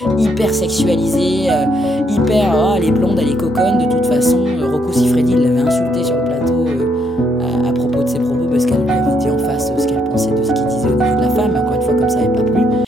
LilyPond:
<<
  \new Staff \with { instrumentName = "Felt piano" } { \time 6/8 \key d \major \tempo 4. = 56 << { r2 fis''8. r16 | r2 fis''8. r16 | r2 e''8. r16 | r2 cis''8. r16 |
r16 fis''8 r2 r16 | r16 fis''8 r2 r16 | } \\ { cis''8 a'8 a,8 cis''8. r16 cis''8 | b'8 a'8 a,8 b'8. r16 b'8 | b'8 g'8 b,8 b'8. r16 b'8 | b'8 a'8 b,8 b'8. r16 b'8 |
cis''8 cis''16 a'16 fis''16 cis''16 a'16 fis''16 cis''16 a'16 fis''16 cis''16 | b'8 b'16 a'16 fis''16 b'16 a'16 fis''16 b'16 a'16 fis''16 b'16 | } >> }
  \new Staff \with { instrumentName = "Felt piano" } { \time 6/8 \key d \major d,4 cis'8 cis'8 r16 cis'8 cis'16 | d,4 b8 b8 r16 b8 b16 | e,4 b8 b8 r16 b8 b16 | e,4 b8 b8 r16 b8 b16 |
d,8 cis'8. r16 cis'8 a,8 cis'8 | d,8 b8. r16 b8 a,8 b8 | }
>>